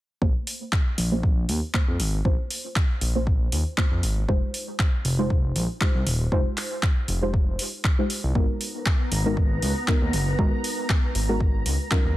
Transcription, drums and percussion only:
0.22 kick
0.47 open hi-hat
0.73 kick, clap
0.98 open hi-hat
1.23 kick
1.49 open hi-hat
1.74 kick, clap
2.00 open hi-hat
2.25 kick
2.51 open hi-hat
2.76 kick, clap
3.01 open hi-hat
3.27 kick
3.52 open hi-hat
3.78 kick, clap
4.03 open hi-hat
4.29 kick
4.54 open hi-hat
4.79 kick, clap
5.05 open hi-hat
5.30 kick
5.56 open hi-hat
5.81 kick, clap
6.07 open hi-hat
6.32 kick
6.57 clap, open hi-hat
6.83 kick, clap
7.08 open hi-hat
7.34 kick
7.59 open hi-hat
7.84 kick, clap
8.10 open hi-hat
8.35 kick
8.61 open hi-hat
8.86 kick, clap
9.12 open hi-hat
9.37 kick
9.62 open hi-hat
9.88 kick, clap
10.13 open hi-hat
10.39 kick
10.64 open hi-hat
10.90 kick, clap
11.15 open hi-hat
11.40 kick
11.66 open hi-hat
11.91 kick, clap

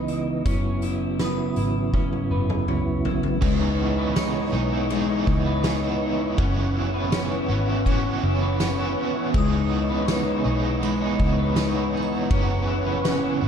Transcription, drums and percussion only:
0.08 closed hi-hat
0.46 kick, closed hi-hat
0.82 closed hi-hat
1.19 snare, closed hi-hat
1.56 closed hi-hat
1.94 kick, high tom
2.13 high tom
2.50 mid tom
2.68 mid tom
3.05 floor tom
3.23 floor tom
3.42 kick, crash
4.16 snare, ride, tambourine
4.90 ride
5.27 kick
5.64 snare, ride, tambourine
6.38 kick, ride
7.12 snare, ride, tambourine
7.86 kick, ride
8.60 snare, ride, tambourine
9.34 kick, ride
10.08 snare, ride, tambourine
10.83 ride
11.20 kick
11.56 snare, ride, tambourine
12.30 kick, ride
13.05 snare, ride, tambourine

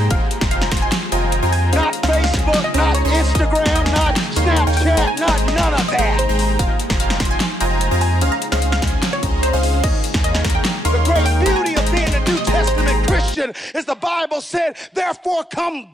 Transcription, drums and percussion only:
0.11 kick, closed hi-hat
0.31 closed hi-hat
0.41 kick, snare
0.51 closed hi-hat
0.62 snare
0.71 kick, snare, closed hi-hat
0.77 closed hi-hat
0.92 snare, closed hi-hat
1.12 closed hi-hat
1.32 closed hi-hat
1.52 open hi-hat
1.73 closed hi-hat
1.93 closed hi-hat
2.03 snare
2.13 closed hi-hat
2.24 snare
2.34 kick, snare, closed hi-hat
2.39 closed hi-hat
2.54 snare, closed hi-hat
2.74 closed hi-hat
2.95 closed hi-hat
3.15 open hi-hat
3.35 kick, closed hi-hat
3.55 closed hi-hat
3.66 kick, snare
3.76 closed hi-hat
3.86 snare
3.96 kick, snare, closed hi-hat
4.01 closed hi-hat
4.16 snare, closed hi-hat
4.36 closed hi-hat
4.56 closed hi-hat
4.77 open hi-hat
4.97 closed hi-hat
5.17 closed hi-hat
5.28 snare
5.38 closed hi-hat
5.48 snare
5.58 kick, snare, closed hi-hat
5.63 closed hi-hat
5.78 snare, closed hi-hat
5.99 closed hi-hat
6.19 closed hi-hat
6.39 open hi-hat
6.59 kick, closed hi-hat
6.79 closed hi-hat
6.90 kick, snare
7.00 closed hi-hat
7.10 snare
7.20 kick, snare, closed hi-hat
7.25 closed hi-hat
7.40 snare, closed hi-hat
7.60 closed hi-hat
7.81 closed hi-hat
8.01 open hi-hat
8.21 closed hi-hat
8.42 closed hi-hat
8.52 snare
8.62 closed hi-hat
8.72 snare
8.82 kick, snare, closed hi-hat
8.87 closed hi-hat
9.03 snare, closed hi-hat
9.23 kick, closed hi-hat
9.43 closed hi-hat
9.63 open hi-hat
9.84 kick, closed hi-hat, crash
10.04 closed hi-hat
10.14 kick, snare
10.24 closed hi-hat
10.35 snare
10.44 kick, snare, closed hi-hat
10.50 closed hi-hat
10.65 snare, closed hi-hat
10.85 closed hi-hat
11.05 closed hi-hat
11.26 open hi-hat
11.46 closed hi-hat
11.66 closed hi-hat
11.77 snare
11.87 closed hi-hat
11.97 snare
12.07 kick, snare, closed hi-hat
12.12 closed hi-hat
12.27 snare, closed hi-hat
12.47 closed hi-hat
12.67 closed hi-hat
12.88 open hi-hat
13.08 kick, closed hi-hat
13.28 closed hi-hat

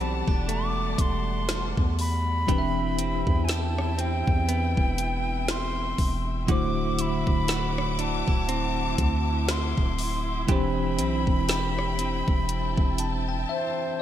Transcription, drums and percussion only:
0.28 kick
0.49 closed hi-hat
0.98 kick, closed hi-hat
1.49 snare, closed hi-hat
1.77 kick
1.99 open hi-hat
2.48 kick, closed hi-hat
2.99 closed hi-hat
3.27 kick
3.49 snare, closed hi-hat
3.78 cross-stick
3.99 closed hi-hat
4.28 kick
4.49 closed hi-hat
4.77 kick
4.98 closed hi-hat
5.48 snare, closed hi-hat
5.98 kick, open hi-hat
6.48 kick, closed hi-hat
6.99 closed hi-hat
7.27 kick
7.48 snare, closed hi-hat
7.78 cross-stick
7.99 closed hi-hat
8.28 kick
8.49 closed hi-hat
8.98 kick, closed hi-hat
9.49 snare, closed hi-hat
9.78 kick
9.98 open hi-hat
10.48 kick, closed hi-hat
10.99 closed hi-hat
11.27 kick
11.49 snare, closed hi-hat
11.79 cross-stick
11.99 closed hi-hat
12.28 kick
12.49 closed hi-hat
12.78 kick
12.98 closed hi-hat

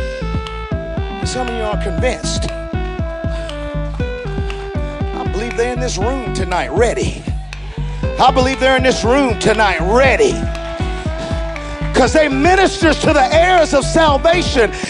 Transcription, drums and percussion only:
0.34 kick
0.47 finger snap
0.72 kick
0.97 kick
1.23 kick
1.48 finger snap
1.98 kick
2.36 kick
2.48 finger snap
2.73 kick
2.99 kick
3.24 kick
3.49 finger snap
4.00 kick
4.38 kick
4.50 finger snap
4.75 kick
5.01 kick
5.26 kick
5.51 finger snap
6.01 kick
6.39 kick
6.52 finger snap
6.77 kick
7.02 kick
7.27 kick
7.53 finger snap
8.03 kick
8.41 kick
8.54 finger snap
8.78 kick
9.04 kick
9.29 kick
9.54 finger snap
10.05 kick
10.43 kick
10.55 finger snap
10.80 kick
11.06 kick
11.31 kick
11.56 finger snap
12.07 kick
12.45 kick
12.57 finger snap
12.82 kick
13.07 kick
13.32 kick
13.58 finger snap
14.08 kick
14.46 kick
14.59 finger snap

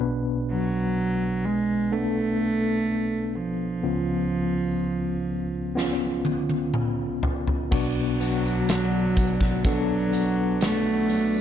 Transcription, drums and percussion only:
5.77 snare
6.25 high tom
6.49 high tom
6.74 mid tom
7.23 floor tom
7.47 floor tom
7.72 kick, crash, tambourine
8.21 closed hi-hat, tambourine
8.45 tambourine
8.69 snare, closed hi-hat, tambourine
9.16 kick, closed hi-hat, tambourine
9.41 kick, snare
9.65 kick, closed hi-hat, tambourine
10.13 closed hi-hat, tambourine
10.61 snare, closed hi-hat, tambourine
11.09 closed hi-hat, tambourine
11.34 tambourine

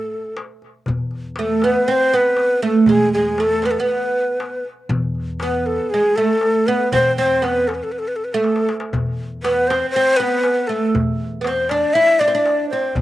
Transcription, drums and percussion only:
0.12 darbuka ka
0.24 darbuka ka
0.37 darbuka tek
0.62 darbuka ka
0.86 darbuka dum
0.98 darbuka ka
1.11 darbuka ka
1.36 darbuka tek
1.62 darbuka tek
2.24 darbuka ka
2.37 darbuka tek
2.62 darbuka ka
2.86 darbuka dum
3.38 darbuka tek
3.64 darbuka tek
3.76 darbuka ka
3.88 darbuka ka
4.28 darbuka ka
4.40 darbuka tek
4.65 darbuka ka
4.90 darbuka dum
5.02 darbuka ka
5.15 darbuka ka
5.40 darbuka tek
5.78 darbuka ka
5.89 darbuka ka
6.29 darbuka ka
6.41 darbuka tek
6.67 darbuka ka
6.92 darbuka dum
7.18 darbuka ka
7.32 darbuka ka
7.44 darbuka tek
7.69 darbuka tek
7.82 darbuka ka
8.19 darbuka ka
8.32 darbuka ka
8.44 darbuka tek
8.56 darbuka ka
8.69 darbuka tek
8.80 darbuka ka
8.93 darbuka dum
9.06 darbuka ka
9.19 darbuka ka
9.44 darbuka tek
9.70 darbuka tek
9.82 darbuka ka
9.95 darbuka ka
10.33 darbuka ka
10.43 darbuka tek
10.69 darbuka ka
10.95 darbuka dum
11.07 darbuka ka
11.21 darbuka ka
11.44 darbuka tek
11.69 darbuka tek
11.95 darbuka ka
12.46 darbuka tek
12.71 darbuka ka
12.95 darbuka dum

